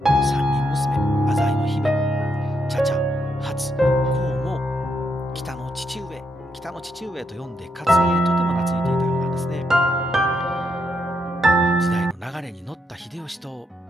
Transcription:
grand piano
0.05 C#2 G#5
0.96 G#2
1.38 F5
1.85 D#5
2.78 C#5
3.79 C2 C5
4.83 C3
7.87 F2 E5 A#5 E6
8.84 C3
9.70 F5 C6 F6
10.14 G5 D6 G6
11.44 F2 A5 E6 A6

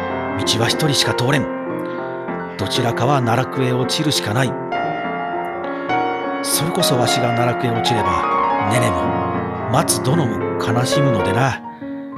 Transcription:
grand piano
Already playing: F2 C5
0.10 C3
0.42 F3
0.73 C4
1.05 A#4
1.36 C4
1.66 F3
1.98 C3
2.28 F2
2.61 C3
2.91 F3
3.22 C4
3.53 A4
3.84 C4
4.15 F3
4.46 C3
4.72 A#1 F5
5.04 F2
5.33 F3
5.64 C#4
5.89 A#4 F#5
6.23 C#4
6.52 F3
6.80 F2 D#5
7.08 A#1 F5
7.38 F3
7.68 F2
7.75 F#5
7.86 G#5
7.95 C#4 A#5
8.05 C#6
8.12 C6
8.19 A#4 C#6
8.23 D#6
8.31 C#6
8.38 C6
8.43 A#5
8.50 C#4 G#5
8.59 F#5
8.67 F5
8.74 D#5
8.78 F3
9.06 F2
9.34 F2
9.60 C3
9.88 F3
10.14 C4
10.41 A4
10.67 C4
10.92 F3 C#5
11.19 C3 A#4

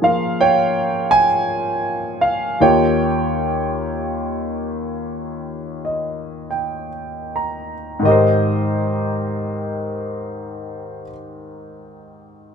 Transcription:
grand piano
Already playing: A#2 F3 C#4 G#4
0.02 F3 A#3 F4 A#4 F5
0.41 C#5 G5
1.11 G#5
2.21 F5
2.60 D#2 D#3 F4 G4 C#5 G5
5.85 D#5
6.50 G5
7.36 A#5
7.99 G#2 D#3
8.05 G4 A#4 D#5
8.11 C5

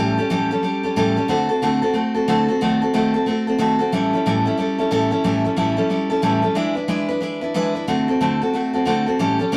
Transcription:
steel-string acoustic guitar
Already playing: A2 E3 G3 C#4 G4
0.00 A4
0.18 G3 C#4 G4 A4
0.30 A2 E3 G3 C#4 G4 A4
0.51 G3 C#4 G4 A4
0.63 G3 C#4 G4 A4
0.83 G3 C#4 G4 A4
0.96 A2 E3 G3 C#4 G4 A4
1.16 G3 C#4 G4 A4
1.28 D3 A3 C4 F#4 A4
1.49 C4 F#4 A4
1.62 D3 A3 C4 F#4 A4
1.82 C4 F#4 A4
1.94 A3 C4 F#4 A4
2.14 C4 F#4 A4
2.28 D3 A3 C4 F#4 A4
2.48 C4 F#4 A4
2.61 D#3 A3 C4 F#4 A4
2.82 C4 F#4 A4
2.94 D#3 A3 C4 F#4 A4
3.14 C4 F#4 A4
3.26 A3 C4 F#4 A4
3.47 C4 F#4 A4
3.58 D#3 A3 C4 F#4 A4
3.79 C4 F#4 A4
3.92 A2 E3 G3 C#4 E4 A4
4.13 G3 C#4 E4 A4
4.26 A2 E3 G3 C#4 E4 A4
4.45 G3 C#4 E4 A4
4.57 G3 C#4 E4 A4
4.78 G3 C#4 E4 A4
4.91 A2 E3 G3 C#4 E4 A4
5.11 G3 C#4 E4 A4
5.24 A2 E3 G3 C#4 E4 A4
5.44 G3 C#4 E4 A4
5.56 A2 E3 G3 C#4 E4 A4
5.77 G3 C#4 E4 A4
5.90 G3 C#4 E4 A4
6.10 G3 C#4 E4 A4
6.22 A2 E3 G3 C#4 E4 A4
6.42 G3 C#4 E4 A4
6.55 E3 G#3 D4 E4 B4
6.75 D4 E4 B4
6.88 E3 G#3 D4 E4 B4
7.09 D4 E4 B4
7.21 G#3 D4 E4 B4
7.41 D4 E4 B4
7.54 E3 G#3 D4 E4 B4
7.75 D4 E4 B4
7.87 D3 A3 C4 F#4 A4
8.08 C4 F#4 A4
8.21 D3 A3 C4 F#4 A4
8.42 C4 F#4 A4
8.53 A3 C4 F#4 A4
8.73 C4 F#4 A4
8.85 D3 A3 C4 F#4 A4
9.06 C4 F#4 A4
9.19 A2 E3 G3 C#4 G4 A4
9.39 G3 C#4 G4 A4
9.52 A2 E3 G3 C#4 G4 A4

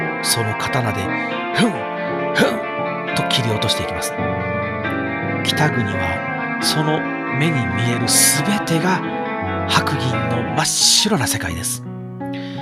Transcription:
clean electric guitar
Already playing: E3 A#3 G4
0.00 C4
0.21 A#3
0.43 C4
0.65 A#3
0.87 C4
1.09 A#3
1.31 F3 F4
1.53 A3
1.75 D4
1.97 A3
2.19 D4
2.41 A3
2.63 D4
2.86 A3
3.07 F3 F4
3.30 A3
3.52 D4
3.74 A3
3.96 D4
4.18 A3
4.40 D4
4.62 A3
4.84 E3 G4
5.06 A#3
5.28 C4
5.51 A#3
5.73 C4
5.94 A#3
6.16 C4
6.38 A#3
6.60 E3 G4
6.83 A#3
7.05 C4
7.27 A#3
7.49 C4
7.71 A#3
7.92 C4
8.15 A#3
8.37 E3 C4
8.59 E3
8.81 A3
9.03 E3
9.25 A3
9.47 E3
9.69 A3
9.91 E3
10.13 E3 C4
10.35 E3

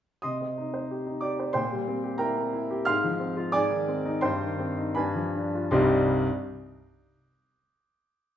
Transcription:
grand piano
0.22 C3 D#5 C6 D#6
0.41 C4
0.58 D#4
0.74 C5
0.91 G4
1.07 D#4
1.21 G4 D5 D6
1.39 C5
1.53 A#2 C5 G5 C6
1.72 G3
1.88 C4
2.04 G4
2.18 E4 A#4 G5 A#5
2.36 C4
2.53 E4
2.71 G4
2.85 G#2 F5 C6 F6
3.04 F3
3.20 C4
3.37 F4
3.52 G#2 D5 G#5 D6
3.70 D#3
3.88 C4
4.05 D#4
4.21 G2 C5 G5 C6
4.41 D#3
4.59 C4
4.77 D#4
4.95 G2 B4 G#5 B5
5.15 F3
5.35 D4
5.54 F4
5.71 C2 G2 G3 C4 D#4 G4 C6

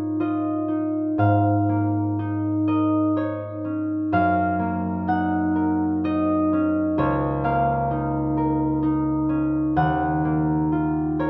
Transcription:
harp
Already playing: G#2 B3 D#4 F4 B4 C#5
0.20 F4 D#5
0.68 D#4
1.18 G#2 F5
1.69 A#3
2.19 D#4
2.68 A#4 D#5
3.16 D#4 C#5
3.65 C#4
4.12 F#2 F5
4.59 A#3
5.07 D#4 F#5
5.56 A#4
6.04 D#4 D#5
6.53 C#4
6.98 C#2 C#5
7.44 A#3 F5
7.91 D#4
8.37 A#4
8.83 D#4
9.29 C#4
9.76 D#2 F#5
10.25 A#3
10.72 F4
11.19 A#4 C#5

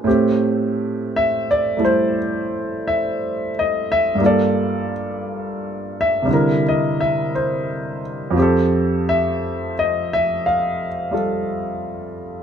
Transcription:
grand piano
0.04 A2 A3 C4 G4
1.16 E5
1.51 D5
1.77 G3 A3 E4 A4
1.85 C5
2.87 E5
3.59 D#5
3.92 E5
4.15 G2 G3
4.20 A#3 F4
4.26 A4 D5
6.01 E5
6.22 C3 G3
6.28 D3 E4
6.33 A#4
6.68 D#5
7.00 E5
7.35 C5
8.31 F2 F3
8.37 C4 G4
8.42 A4
9.09 E5
9.79 D#5
10.13 E5
10.46 F5
11.11 G3 F4 A4

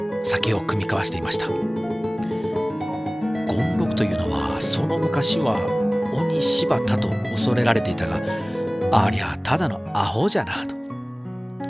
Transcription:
nylon-string guitar
Already playing: E3 G#3 A3
0.00 G#4
0.12 B4
0.26 B4
0.40 B4
0.54 E3
0.68 A4
0.81 A4
0.95 A4
1.09 B3
1.22 A4
1.34 A4
1.49 A4
1.61 A3
1.76 A4
1.90 A4
2.04 A4
2.18 A3
2.31 A4
2.44 A4
2.56 A4
2.70 D#3
2.81 F#5
2.93 F#5
3.06 F#5
3.21 A3
3.35 E5
3.47 E5
3.59 E5
3.74 A3
3.85 D#5
3.97 D#5
4.11 D#5
4.25 A4
4.38 C#5
4.50 C#5
4.63 C#5
4.76 E3
4.89 B4
5.02 B4
5.15 B4
5.28 A3
5.41 B4
5.55 B4
5.68 B4
5.80 G#3
5.92 B4
6.05 B4
6.18 B4
6.33 G#4
6.45 B4
6.59 B4
6.71 B4
6.84 G#2
6.98 E5
7.12 E5
7.25 E5
7.37 A3
7.49 D#5
7.63 D#5
7.76 D#5
7.90 E3
8.02 C#5
8.15 C#5
8.27 C#5
8.41 E4
8.55 B4
8.67 B4
8.81 B4
8.94 A2
9.06 F#5

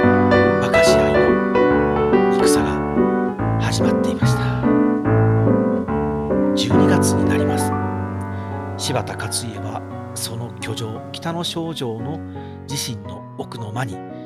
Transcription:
grand piano
Already playing: F#4 B4 D5
0.03 G2 B3
0.31 F#4 B4 D5
0.43 G3 B3 F#4
0.74 B4 E5
0.87 D2 F#3
1.14 F#4 B4 D5
1.28 G3 B3 F#4
1.55 D4 F#4 B4
1.70 D2
1.96 A4
2.12 G3 B3 F#4 G4
2.40 D4 F#4 A4
2.55 D2
2.96 G3 B3 F#4
3.39 A1
3.80 G3 A3 B3 C4
4.22 B1
4.63 A3 B3 D4
5.05 A1 A2
5.46 G3 A3 B3 C4
5.88 D2
6.30 G3 C4 D4
6.70 G2 D3 F#3 B3
7.15 D4
7.22 F#4
7.31 A4
7.40 D5
7.49 F#5
7.60 A5
7.72 D6

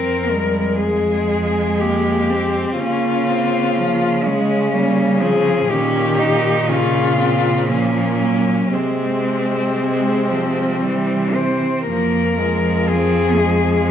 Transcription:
cello
Already playing: F2 C4 A#4
0.30 G3 G#3
0.80 G#3 G#4
1.80 A#3 G4
2.30 C4
2.78 C#3 A#3 C#4 F4
3.30 C4
3.78 F3 A#3
4.24 G#3 C#4
4.73 G3 A#3
5.20 F3 C4 G#4
5.68 A#2 D#3 C#4 G4
6.19 D#4
6.68 C#3 C#4 F4
7.19 C4
7.69 F3 A#3 C#4
8.20 F#3
8.71 C3 G#3 C4
9.77 G#3
10.29 F3
10.82 E3 G3
11.34 C4 C5
11.86 F2 F3 A#3 A#4
12.39 F3 G#3
12.88 C4 G#4
13.39 G#3

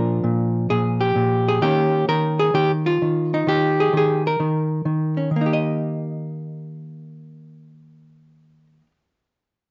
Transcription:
hollow-body jazz guitar
Already playing: A#2 F3 D4 F4 A#4
0.24 A#2
0.70 A#2 G#4
1.01 G4
1.16 A#2
1.48 G#4
1.62 D#3 A#3 C#4 G4
2.08 D#3 A#4
2.39 G#4
2.54 D#3 G4
2.86 F4
3.02 D#3
3.34 D#4
3.47 D#3 G4
3.80 G#4
3.93 D#3 G#4
4.27 A#4
4.40 D#3
4.85 D#3
5.17 C#4
5.31 D#3
5.36 A#3
5.41 D#4
5.46 G4
5.53 D#5

